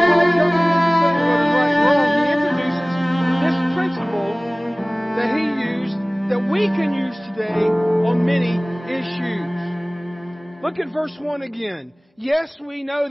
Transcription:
0, 0, Header, 1, 3, 480
1, 0, Start_track
1, 0, Key_signature, -1, "major"
1, 0, Tempo, 1260504
1, 442, Time_signature, 4, 2, 24, 8
1, 443, Tempo, 1333333
1, 923, Tempo, 1474201
1, 1403, Tempo, 1671309
1, 1883, Tempo, 1875000
1, 2363, Tempo, 1834862
1, 3807, End_track
2, 0, Start_track
2, 0, Title_t, "Cello"
2, 0, Program_c, 0, 42
2, 0, Note_on_c, 0, 65, 90
2, 198, Note_on_c, 0, 64, 77
2, 203, Note_off_c, 0, 65, 0
2, 437, Note_off_c, 0, 64, 0
2, 439, Note_on_c, 0, 62, 85
2, 921, Note_on_c, 0, 60, 73
2, 926, Note_off_c, 0, 62, 0
2, 1402, Note_on_c, 0, 58, 67
2, 1407, Note_off_c, 0, 60, 0
2, 1635, Note_on_c, 0, 57, 68
2, 1639, Note_off_c, 0, 58, 0
2, 1888, Note_on_c, 0, 55, 59
2, 1892, Note_off_c, 0, 57, 0
2, 2358, Note_off_c, 0, 55, 0
2, 2359, Note_on_c, 0, 53, 55
2, 3353, Note_off_c, 0, 53, 0
2, 3807, End_track
3, 0, Start_track
3, 0, Title_t, "Harp"
3, 0, Program_c, 1, 46
3, 0, Note_on_c, 1, 33, 66
3, 0, Note_on_c, 1, 53, 49
3, 0, Note_on_c, 1, 57, 52
3, 0, Note_on_c, 1, 60, 51
3, 190, Note_off_c, 1, 60, 0
3, 194, Note_on_c, 1, 60, 50
3, 442, Note_on_c, 1, 36, 56
3, 460, Note_off_c, 1, 33, 0
3, 461, Note_off_c, 1, 57, 0
3, 676, Note_on_c, 1, 55, 45
3, 920, Note_off_c, 1, 53, 0
3, 924, Note_on_c, 1, 53, 45
3, 1152, Note_on_c, 1, 58, 47
3, 1397, Note_off_c, 1, 36, 0
3, 1401, Note_on_c, 1, 36, 49
3, 1421, Note_off_c, 1, 53, 0
3, 1529, Note_off_c, 1, 60, 0
3, 1631, Note_off_c, 1, 55, 0
3, 1634, Note_on_c, 1, 55, 41
3, 1882, Note_on_c, 1, 52, 40
3, 2112, Note_off_c, 1, 58, 0
3, 2115, Note_on_c, 1, 58, 38
3, 2353, Note_on_c, 1, 29, 45
3, 2357, Note_off_c, 1, 36, 0
3, 2360, Note_on_c, 1, 36, 35
3, 2361, Note_on_c, 1, 60, 38
3, 2363, Note_on_c, 1, 57, 38
3, 2364, Note_on_c, 1, 65, 39
3, 2369, Note_on_c, 1, 53, 39
3, 2378, Note_off_c, 1, 58, 0
3, 2380, Note_off_c, 1, 52, 0
3, 2380, Note_off_c, 1, 55, 0
3, 3356, Note_off_c, 1, 60, 0
3, 3357, Note_off_c, 1, 57, 0
3, 3357, Note_off_c, 1, 65, 0
3, 3369, Note_off_c, 1, 53, 0
3, 3373, Note_off_c, 1, 29, 0
3, 3380, Note_off_c, 1, 36, 0
3, 3807, End_track
0, 0, End_of_file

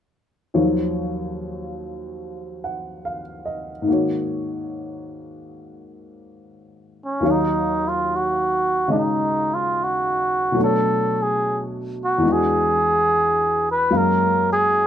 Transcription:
0, 0, Header, 1, 3, 480
1, 0, Start_track
1, 0, Key_signature, -6, "minor"
1, 0, Tempo, 835655
1, 309, Time_signature, 4, 2, 24, 8
1, 8539, End_track
2, 0, Start_track
2, 0, Title_t, "Muted trumpet"
2, 0, Program_c, 0, 59
2, 4050, Note_on_c, 0, 61, 57
2, 4199, Note_on_c, 0, 63, 68
2, 4207, Note_off_c, 0, 61, 0
2, 4530, Note_on_c, 0, 65, 65
2, 4539, Note_off_c, 0, 63, 0
2, 4687, Note_on_c, 0, 66, 73
2, 4695, Note_off_c, 0, 65, 0
2, 5110, Note_off_c, 0, 66, 0
2, 5122, Note_on_c, 0, 62, 45
2, 5162, Note_on_c, 0, 63, 73
2, 5171, Note_off_c, 0, 62, 0
2, 5483, Note_on_c, 0, 65, 69
2, 5492, Note_off_c, 0, 63, 0
2, 5650, Note_on_c, 0, 66, 69
2, 5659, Note_off_c, 0, 65, 0
2, 6097, Note_off_c, 0, 66, 0
2, 6113, Note_on_c, 0, 69, 76
2, 6447, Note_on_c, 0, 68, 71
2, 6456, Note_off_c, 0, 69, 0
2, 6686, Note_off_c, 0, 68, 0
2, 6919, Note_on_c, 0, 66, 70
2, 7079, Note_on_c, 0, 68, 82
2, 7088, Note_off_c, 0, 66, 0
2, 7857, Note_off_c, 0, 68, 0
2, 7877, Note_on_c, 0, 71, 76
2, 8025, Note_on_c, 0, 70, 81
2, 8033, Note_off_c, 0, 71, 0
2, 8330, Note_off_c, 0, 70, 0
2, 8343, Note_on_c, 0, 68, 81
2, 8539, Note_off_c, 0, 68, 0
2, 8539, End_track
3, 0, Start_track
3, 0, Title_t, "Grand piano"
3, 0, Program_c, 1, 0
3, 310, Note_on_c, 1, 39, 36
3, 310, Note_on_c, 1, 51, 34
3, 314, Note_on_c, 1, 54, 33
3, 315, Note_on_c, 1, 53, 33
3, 315, Note_on_c, 1, 73, 40
3, 429, Control_c, 1, 64, 127
3, 1517, Note_on_c, 1, 78, 33
3, 1753, Note_on_c, 1, 77, 34
3, 1848, Note_off_c, 1, 78, 0
3, 1985, Note_on_c, 1, 75, 36
3, 2129, Note_off_c, 1, 77, 0
3, 2194, Note_on_c, 1, 44, 33
3, 2199, Note_off_c, 1, 51, 0
3, 2207, Note_on_c, 1, 51, 30
3, 2225, Note_on_c, 1, 58, 29
3, 2227, Note_off_c, 1, 39, 0
3, 2229, Note_off_c, 1, 53, 0
3, 2229, Note_off_c, 1, 54, 0
3, 2229, Note_off_c, 1, 73, 0
3, 2233, Control_c, 1, 64, 0
3, 2240, Note_on_c, 1, 66, 29
3, 2256, Note_on_c, 1, 73, 38
3, 2322, Note_off_c, 1, 75, 0
3, 2335, Control_c, 1, 64, 127
3, 4129, Note_off_c, 1, 44, 0
3, 4136, Note_off_c, 1, 51, 0
3, 4138, Note_on_c, 1, 39, 42
3, 4145, Note_off_c, 1, 58, 0
3, 4150, Note_on_c, 1, 51, 37
3, 4152, Note_off_c, 1, 66, 0
3, 4152, Control_c, 1, 64, 0
3, 4152, Note_on_c, 1, 54, 39
3, 4160, Note_off_c, 1, 73, 0
3, 4163, Note_on_c, 1, 77, 39
3, 4170, Note_on_c, 1, 73, 46
3, 4264, Control_c, 1, 64, 127
3, 5100, Note_on_c, 1, 49, 34
3, 5110, Note_on_c, 1, 56, 31
3, 5111, Note_on_c, 1, 63, 29
3, 5121, Note_on_c, 1, 75, 39
3, 6043, Note_on_c, 1, 47, 36
3, 6049, Note_off_c, 1, 54, 0
3, 6058, Note_on_c, 1, 54, 35
3, 6060, Note_off_c, 1, 39, 0
3, 6062, Note_off_c, 1, 49, 0
3, 6066, Note_off_c, 1, 51, 0
3, 6067, Note_off_c, 1, 56, 0
3, 6067, Note_off_c, 1, 63, 0
3, 6072, Note_off_c, 1, 75, 0
3, 6073, Note_off_c, 1, 77, 0
3, 6073, Control_c, 1, 64, 0
3, 6073, Note_on_c, 1, 57, 35
3, 6076, Note_off_c, 1, 73, 0
3, 6092, Note_on_c, 1, 62, 33
3, 6108, Note_on_c, 1, 73, 43
3, 6163, Control_c, 1, 64, 127
3, 6996, Note_on_c, 1, 40, 41
3, 7010, Note_on_c, 1, 52, 37
3, 7011, Note_off_c, 1, 47, 0
3, 7019, Note_off_c, 1, 54, 0
3, 7027, Note_off_c, 1, 57, 0
3, 7027, Note_on_c, 1, 56, 38
3, 7030, Control_c, 1, 64, 0
3, 7035, Note_off_c, 1, 62, 0
3, 7044, Note_off_c, 1, 73, 0
3, 7044, Note_on_c, 1, 62, 39
3, 7057, Note_on_c, 1, 66, 48
3, 7126, Control_c, 1, 64, 127
3, 7969, Note_off_c, 1, 40, 0
3, 7976, Note_off_c, 1, 52, 0
3, 7984, Note_off_c, 1, 56, 0
3, 7988, Note_on_c, 1, 54, 35
3, 7989, Note_on_c, 1, 42, 38
3, 7990, Control_c, 1, 64, 0
3, 7992, Note_off_c, 1, 62, 0
3, 7994, Note_on_c, 1, 56, 34
3, 7994, Note_on_c, 1, 58, 34
3, 7996, Note_on_c, 1, 77, 42
3, 7999, Note_off_c, 1, 66, 0
3, 8090, Control_c, 1, 64, 127
3, 8539, Note_off_c, 1, 42, 0
3, 8539, Note_off_c, 1, 54, 0
3, 8539, Note_off_c, 1, 56, 0
3, 8539, Note_off_c, 1, 58, 0
3, 8539, Note_off_c, 1, 77, 0
3, 8539, End_track
0, 0, End_of_file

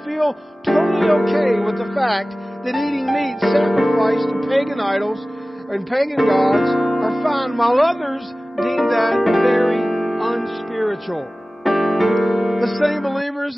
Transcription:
0, 0, Header, 1, 2, 480
1, 0, Start_track
1, 0, Key_signature, -1, "major"
1, 0, Tempo, 685714
1, 719, Time_signature, 4, 2, 24, 8
1, 9248, End_track
2, 0, Start_track
2, 0, Title_t, "Grand piano"
2, 0, Program_c, 0, 0
2, 0, Control_c, 0, 64, 127
2, 0, Note_on_c, 0, 53, 66
2, 0, Note_on_c, 0, 57, 61
2, 0, Note_on_c, 0, 62, 65
2, 0, Note_on_c, 0, 67, 79
2, 467, Note_off_c, 0, 53, 0
2, 467, Note_on_c, 0, 53, 70
2, 469, Note_off_c, 0, 57, 0
2, 469, Note_on_c, 0, 57, 64
2, 473, Note_off_c, 0, 62, 0
2, 473, Note_on_c, 0, 62, 64
2, 479, Note_off_c, 0, 67, 0
2, 479, Note_on_c, 0, 67, 72
2, 685, Note_off_c, 0, 53, 0
2, 686, Note_off_c, 0, 57, 0
2, 688, Note_off_c, 0, 62, 0
2, 691, Note_off_c, 0, 67, 0
2, 705, Note_on_c, 0, 55, 69
2, 711, Note_on_c, 0, 58, 60
2, 713, Note_on_c, 0, 65, 69
2, 715, Note_on_c, 0, 69, 80
2, 728, Control_c, 0, 64, 0
2, 833, Control_c, 0, 64, 127
2, 1559, Note_off_c, 0, 55, 0
2, 1562, Note_off_c, 0, 58, 0
2, 1563, Note_off_c, 0, 65, 0
2, 1564, Note_off_c, 0, 69, 0
2, 1916, Note_on_c, 0, 81, 59
2, 2143, Note_off_c, 0, 81, 0
2, 2156, Note_on_c, 0, 79, 61
2, 2383, Note_off_c, 0, 79, 0
2, 2395, Note_on_c, 0, 55, 76
2, 2395, Note_on_c, 0, 58, 61
2, 2399, Note_on_c, 0, 77, 58
2, 2400, Note_on_c, 0, 65, 61
2, 2404, Note_on_c, 0, 69, 81
2, 2611, Note_off_c, 0, 55, 0
2, 2611, Note_off_c, 0, 58, 0
2, 2614, Note_off_c, 0, 65, 0
2, 2615, Note_off_c, 0, 69, 0
2, 2624, Note_off_c, 0, 77, 0
2, 2635, Note_on_c, 0, 50, 71
2, 2637, Note_on_c, 0, 58, 59
2, 2639, Note_on_c, 0, 60, 62
2, 2645, Note_on_c, 0, 69, 74
2, 2652, Control_c, 0, 64, 0
2, 2755, Control_c, 0, 64, 127
2, 3486, Note_off_c, 0, 50, 0
2, 3487, Note_off_c, 0, 58, 0
2, 3488, Note_off_c, 0, 60, 0
2, 3491, Note_off_c, 0, 69, 0
2, 4321, Note_on_c, 0, 50, 71
2, 4324, Note_on_c, 0, 58, 63
2, 4329, Note_on_c, 0, 60, 69
2, 4334, Note_on_c, 0, 69, 77
2, 4536, Note_off_c, 0, 50, 0
2, 4537, Note_off_c, 0, 58, 0
2, 4540, Note_off_c, 0, 60, 0
2, 4542, Note_off_c, 0, 69, 0
2, 4564, Note_on_c, 0, 50, 67
2, 4566, Note_on_c, 0, 58, 61
2, 4570, Note_on_c, 0, 60, 69
2, 4572, Note_on_c, 0, 65, 82
2, 4576, Control_c, 0, 64, 0
2, 4714, Control_c, 0, 64, 127
2, 5412, Note_off_c, 0, 50, 0
2, 5412, Note_off_c, 0, 58, 0
2, 5415, Note_off_c, 0, 60, 0
2, 5415, Note_off_c, 0, 65, 0
2, 6005, Note_on_c, 0, 74, 52
2, 6009, Note_on_c, 0, 65, 48
2, 6129, Note_off_c, 0, 74, 0
2, 6132, Note_off_c, 0, 65, 0
2, 6142, Note_on_c, 0, 70, 59
2, 6144, Note_on_c, 0, 62, 54
2, 6367, Note_off_c, 0, 70, 0
2, 6369, Note_off_c, 0, 62, 0
2, 6379, Note_on_c, 0, 67, 56
2, 6385, Note_on_c, 0, 58, 48
2, 6483, Note_on_c, 0, 53, 82
2, 6484, Note_on_c, 0, 57, 73
2, 6490, Note_on_c, 0, 62, 68
2, 6490, Note_on_c, 0, 65, 69
2, 6497, Control_c, 0, 64, 0
2, 6526, Note_off_c, 0, 67, 0
2, 6536, Note_on_c, 0, 67, 87
2, 6538, Note_off_c, 0, 65, 0
2, 6609, Note_off_c, 0, 58, 0
2, 6611, Control_c, 0, 64, 127
2, 7329, Note_off_c, 0, 53, 0
2, 7330, Note_off_c, 0, 57, 0
2, 7333, Note_off_c, 0, 62, 0
2, 7356, Note_off_c, 0, 67, 0
2, 8157, Note_on_c, 0, 53, 74
2, 8160, Note_on_c, 0, 57, 73
2, 8164, Note_on_c, 0, 62, 75
2, 8167, Note_on_c, 0, 67, 85
2, 8372, Note_off_c, 0, 53, 0
2, 8373, Note_off_c, 0, 57, 0
2, 8375, Note_off_c, 0, 62, 0
2, 8376, Note_off_c, 0, 67, 0
2, 8398, Note_on_c, 0, 55, 73
2, 8401, Note_on_c, 0, 57, 58
2, 8402, Note_on_c, 0, 65, 78
2, 8403, Note_on_c, 0, 69, 86
2, 8412, Control_c, 0, 64, 0
2, 8446, Note_on_c, 0, 58, 73
2, 8452, Note_off_c, 0, 57, 0
2, 8523, Control_c, 0, 64, 127
2, 9243, Note_off_c, 0, 55, 0
2, 9245, Note_off_c, 0, 65, 0
2, 9246, Note_off_c, 0, 69, 0
2, 9248, Note_off_c, 0, 58, 0
2, 9248, End_track
0, 0, End_of_file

